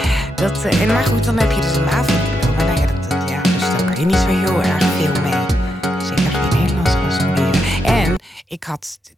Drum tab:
HH |x-xxxxxxx-xxxxxx|x-xxxxxxx-xxxxxx|x-xxxxxxx-xxxxxx|
SD |----o-------o---|----o------oo---|----o-------o---|
BD |o-------o-------|o-------o-------|o-------o-------|